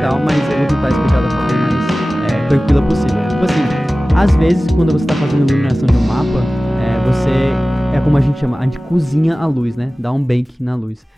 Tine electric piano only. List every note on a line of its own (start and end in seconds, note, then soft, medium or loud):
0.00 0.84 E3 medium
0.00 0.85 G#3 medium
0.00 0.85 B3 medium
0.00 0.85 D#4 medium
0.00 0.86 F#4 medium
0.89 1.44 E3 medium
0.89 1.44 G#3 medium
0.89 1.44 B3 medium
0.89 1.44 D#4 medium
0.89 1.44 A#4 loud
1.47 2.63 E3 medium
1.47 2.64 G#3 medium
1.47 2.64 B3 medium
1.47 2.64 D#4 medium
1.47 2.65 F#4 medium
2.67 4.04 E3 medium
2.67 4.04 G#3 medium
2.67 4.05 B3 medium
2.67 4.05 D#4 medium
2.67 4.05 F#4 loud
4.09 4.64 E3 medium
4.09 4.64 G#3 medium
4.09 4.64 B3 medium
4.09 4.64 D#4 medium
4.09 4.64 A#4 loud
4.67 5.83 E3 medium
4.67 5.84 G#3 medium
4.67 5.84 B3 medium
4.67 5.84 D#4 medium
4.67 5.85 F#4 medium
5.86 9.39 D#3 medium
5.86 9.40 G#3 medium
5.86 9.41 B3 medium
5.86 9.43 C#4 medium
5.91 9.44 F#4 loud